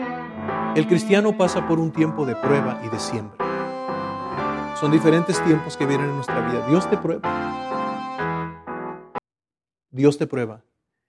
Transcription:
0.00 0.20 E2 medium
0.00 0.21 E3 soft
0.00 0.28 B3 medium
0.26 1.96 A3 medium
0.30 0.36 F#1 soft
0.37 0.43 G1 medium
0.42 0.49 G#1 medium
0.48 0.69 A1 medium
0.48 0.69 A2 medium
0.48 0.69 E3 medium
0.48 0.69 A3 medium
0.48 0.69 C4 medium
0.48 0.69 G4 medium
1.45 1.66 E1 medium
1.45 1.66 E2 medium
1.45 1.66 E3 medium
1.45 1.66 A3 medium
1.45 1.66 C4 medium
1.45 1.66 G4 medium
1.95 2.15 A1 medium
1.95 2.15 A2 medium
2.21 2.31 F4 medium
2.21 2.33 F5 medium
2.32 2.66 E4 medium
2.32 2.70 E5 medium
2.42 2.64 A1 medium
2.42 2.64 A2 medium
2.42 2.63 E3 medium
2.42 2.64 A3 medium
2.42 2.64 C4 medium
2.42 2.64 G4 medium
2.69 3.14 D4 medium
2.69 3.13 D5 medium
2.92 3.12 E1 medium
2.92 3.12 E2 soft
2.92 3.12 E3 soft
2.92 3.12 A3 soft
2.92 3.12 C4 soft
2.92 3.12 G4 medium
3.39 3.60 C2 medium
3.39 3.60 C3 medium
3.39 3.60 E3 medium
3.39 3.60 B3 medium
3.39 3.60 C4 medium
3.39 4.34 C4 medium
3.39 3.60 G4 medium
3.39 4.40 C5 loud
3.88 4.09 G1 medium
3.88 4.09 G2 medium
3.88 4.09 E3 soft
3.88 4.09 B3 soft
3.88 4.09 C4 soft
3.88 4.09 G4 soft
4.19 4.25 B1 soft
4.25 4.31 C2 medium
4.31 4.37 C#2 medium
4.37 4.57 D2 medium
4.37 4.57 D3 medium
4.37 4.57 A3 medium
4.37 4.57 C4 medium
4.37 5.30 D4 medium
4.37 4.57 G4 medium
4.37 5.29 D5 loud
4.84 5.05 A1 medium
4.84 5.05 A2 medium
4.84 5.04 D3 soft
4.84 5.05 A3 soft
4.84 5.05 C4 soft
4.84 5.05 G4 soft
5.32 5.53 E2 medium
5.32 5.53 E3 medium
5.32 5.53 G#3 medium
5.32 5.53 B3 medium
5.32 6.25 B3 medium
5.32 5.53 G#4 medium
5.32 6.23 B4 loud
5.80 6.00 B1 medium
5.80 6.00 B2 medium
5.80 6.00 E3 medium
5.80 6.00 G#3 soft
5.80 6.00 B3 soft
5.80 6.01 G#4 medium
6.28 6.48 E2 medium
6.28 6.48 E3 medium
6.28 6.48 A#3 medium
6.28 6.48 C4 medium
6.28 6.48 G4 medium
6.52 6.98 D4 medium
6.52 6.97 D5 loud
6.75 6.96 E2 medium
6.75 6.96 E3 medium
6.75 6.96 A#3 soft
6.75 6.96 C4 soft
6.75 6.96 G4 medium
7.23 7.44 F2 medium
7.23 7.44 D3 medium
7.23 7.44 F3 medium
7.23 7.44 A3 medium
7.23 7.44 C4 medium
7.23 8.17 C4 medium
7.23 7.44 F4 medium
7.23 8.23 C5 loud
7.70 7.91 C2 medium
7.70 7.91 C3 medium
7.70 7.91 D3 soft
7.70 7.91 A3 soft
7.70 7.91 C4 soft
7.70 7.91 F4 medium
8.18 8.39 E2 medium
8.18 8.39 E3 medium
8.18 8.39 G#3 medium
8.18 8.39 B3 medium
8.18 8.39 G#4 medium
8.67 8.88 B1 medium
8.67 8.88 B2 medium
8.67 8.87 E3 soft
8.67 8.88 G#3 soft
8.67 8.88 B3 soft
8.67 8.88 G#4 medium
9.15 9.18 E3 medium
9.15 9.18 G#3 medium

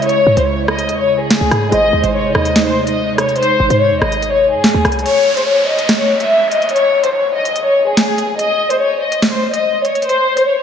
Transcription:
0.00 0.23 C#2 loud
0.00 1.68 C#3 medium
0.00 1.69 C#3 medium
0.00 1.68 G#3 medium
0.00 1.69 E4 medium
0.00 1.69 C#5 medium
0.00 closed hi-hat medium
0.06 0.35 C#5 loud
0.06 closed hi-hat medium
0.27 0.36 G#2 loud
0.37 0.90 C#2 loud
0.37 0.46 C5 medium
0.37 closed hi-hat medium
0.47 0.66 C#5 medium
0.68 0.97 D#5 medium
0.68 cross-stick loud
0.79 closed hi-hat medium
0.89 1.16 E2 loud
0.89 closed hi-hat medium
0.99 1.18 C#5 medium
1.15 1.40 C#2 loud
1.21 1.69 G#4 medium
1.31 snare loud
1.31 closed hi-hat medium
1.41 1.51 C#2 loud
1.51 1.71 G#2 loud
1.51 cross-stick medium
1.51 closed hi-hat medium
1.71 1.92 G#1 loud
1.71 5.02 C3 medium
1.71 5.01 G#3 medium
1.71 5.02 G#3 medium
1.71 5.02 D#4 loud
1.71 5.01 G#4 medium
1.71 5.02 C5 medium
1.71 2.02 D#5 loud
1.71 5.02 D#5 medium
1.71 closed hi-hat loud
1.93 2.03 D#2 loud
2.04 2.26 G#1 loud
2.04 2.13 C5 medium
2.04 closed hi-hat medium
2.14 2.32 C#5 medium
2.24 2.34 F#1 loud
2.35 3.56 D#2 loud
2.35 2.64 D#5 medium
2.35 cross-stick loud
2.45 closed hi-hat medium
2.56 snare loud
2.56 closed hi-hat medium
2.66 2.84 C5 medium
2.87 3.16 D#5 medium
2.87 closed hi-hat medium
3.18 3.36 C#5 medium
3.18 cross-stick medium
3.18 closed hi-hat medium
3.29 closed hi-hat medium
3.36 3.68 C5 loud
3.36 closed hi-hat medium
3.43 closed hi-hat medium
3.60 3.70 G#1 loud
3.70 3.93 G#2 loud
3.70 3.79 C5 medium
3.70 closed hi-hat medium
3.81 3.99 C#5 medium
3.91 4.01 D#2 loud
4.01 4.55 G#1 loud
4.01 4.31 D#5 medium
4.01 cross-stick medium
4.12 closed hi-hat medium
4.22 closed hi-hat medium
4.33 4.51 C#5 medium
4.53 4.73 G#2 loud
4.53 5.02 G#4 medium
4.64 snare loud
4.64 closed hi-hat medium
4.74 4.84 D#2 loud
4.85 5.05 C2 loud
4.85 cross-stick medium
4.85 closed hi-hat medium
4.92 closed hi-hat medium
4.99 closed hi-hat medium
5.05 5.35 C#5 loud
5.05 closed hi-hat loud
5.05 downlifter medium
5.37 5.46 C5 medium
5.37 closed hi-hat medium
5.47 5.65 C#5 medium
5.68 5.97 D#5 medium
5.79 closed hi-hat medium
5.89 snare loud
5.89 closed hi-hat medium
6.00 6.18 C#5 medium
6.20 6.50 E5 medium
6.20 closed hi-hat medium
6.51 6.70 D#5 medium
6.51 closed hi-hat medium
6.62 closed hi-hat medium
6.69 closed hi-hat medium
6.73 7.02 C#5 loud
6.73 closed hi-hat medium
7.04 7.13 C5 medium
7.04 closed hi-hat medium
7.14 7.32 C#5 medium
7.35 7.64 D#5 medium
7.45 closed hi-hat medium
7.56 closed hi-hat medium
7.66 7.84 C#5 medium
7.87 8.36 G#4 medium
7.97 snare loud
7.97 closed hi-hat medium
8.18 closed hi-hat medium
8.39 8.68 D#5 loud
8.39 closed hi-hat loud
8.70 8.80 C5 medium
8.70 closed hi-hat medium
8.81 8.99 C#5 medium
9.01 9.31 D#5 medium
9.12 closed hi-hat medium
9.22 snare loud
9.22 closed hi-hat medium
9.32 9.51 C5 medium
9.53 9.83 D#5 medium
9.53 closed hi-hat medium
9.85 10.03 C#5 medium
9.85 closed hi-hat medium
9.95 closed hi-hat medium
10.02 10.35 C5 loud
10.02 closed hi-hat medium
10.09 closed hi-hat medium
10.37 10.46 C5 medium
10.37 closed hi-hat medium
10.48 10.62 C#5 medium

